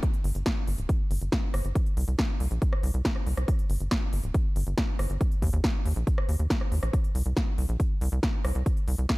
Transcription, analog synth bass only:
0.24 G1
0.35 G1
0.68 G1
0.78 D1
1.11 G1
1.22 G1
1.54 G1
1.65 G1
1.97 C2
2.08 C2
2.40 C2
2.51 A#1
2.83 C2
2.94 C2
3.27 C2
3.37 C2
3.70 G1
3.81 G1
4.13 G1
4.24 D1
4.56 G1
4.67 G1
4.99 G1
5.10 G1
5.42 D#2
5.53 D#2
5.86 D#2
5.96 A#1
6.29 D#2
6.39 D#2
6.72 D#2
6.83 A#1
7.15 C2
7.26 C2
7.58 C2
7.69 A#1
8.01 C2
8.12 C2
8.45 C2
8.55 C2
8.88 C2
8.98 C2

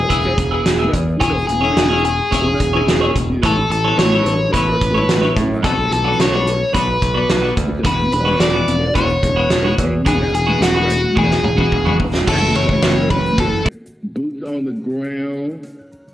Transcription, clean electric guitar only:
0.09 B3 E4 G#4 E5
0.24 muted clean electric guitar stroke
0.51 B3 E4 G#4 E5
0.79 B3 E4 G#4 E5
0.93 muted clean electric guitar stroke
1.20 C#4 E4 G#4 C#5
1.34 muted clean electric guitar stroke
1.61 C#4 E4 G#4 C#5
1.89 C#4 E4 G#4 C#5
2.31 C#4 E4 G#4 C#5
2.46 muted clean electric guitar stroke
2.73 C#4 E4 G#4 C#5
3.01 C#4 E4 G#4 C#5
3.16 muted clean electric guitar stroke
3.42 B3 E4 A4 C#5
3.57 muted clean electric guitar stroke
3.84 B3 E4 A4 C#5
4.12 B3 E4 A4 C#5
4.53 B3 E4 A4 C#5
4.67 muted clean electric guitar stroke
4.94 B3 E4 A4 C#5
5.22 B3 E4 A4 C#5
5.35 muted clean electric guitar stroke
5.63 F#3 B3 D4 F#4
5.77 muted clean electric guitar stroke
6.04 F#3 B3 D4 F#4
6.32 F#3 B3 D4 F#4
6.73 F#3 B3 D4 F#4
6.88 muted clean electric guitar stroke
7.14 F#3 B3 D4 F#4
7.42 F#3 B3 D4 F#4
7.56 muted clean electric guitar stroke
7.83 E3 G#3 B3 F#4
7.98 muted clean electric guitar stroke
8.25 E3 G#3 B3 F#4
8.53 E3 G#3 B3 F#4
8.95 E3 G#3 B3 F#4
9.09 muted clean electric guitar stroke
9.36 E3 G#3 B3 F#4
9.64 E3 G#3 B3 F#4
9.78 muted clean electric guitar stroke
10.05 E3 G#3 B3 F#4
10.20 muted clean electric guitar stroke
10.47 E3 G#3 B3 F#4
10.74 E3 G#3 B3 F#4
11.15 E3 G#3 B3 F#4
11.30 muted clean electric guitar stroke
11.57 E3 G#3 B3 F#4
11.85 E3 G#3 B3 F#4
11.99 muted clean electric guitar stroke
12.26 F#2 C#3 E3 A3 E4
13.65 E4

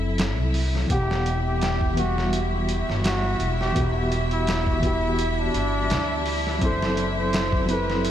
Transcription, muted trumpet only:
0.91 G4
1.47 G4
1.99 F#4
3.05 F#4
3.60 G4
4.32 E4
4.85 E4
5.39 D4
6.63 C5
7.18 C5
7.70 B4

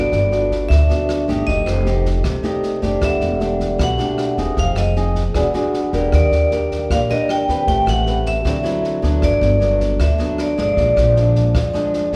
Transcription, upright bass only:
Already playing: G1
0.12 G1
0.70 D2
1.28 G1
1.47 F1
1.66 F1
2.25 C2
2.83 F1
3.02 E1
3.21 E1
3.79 B1
4.38 E1
4.57 F1
4.76 F1
5.34 E1
5.93 E1
6.12 D#2
6.31 D#2
6.90 A#1
7.48 D#2
7.68 A1
7.86 A1
8.45 D2
9.03 D2
9.22 G1
9.41 G1
10.00 D2
10.58 G1
10.77 A#1
10.97 A#1
11.55 F2

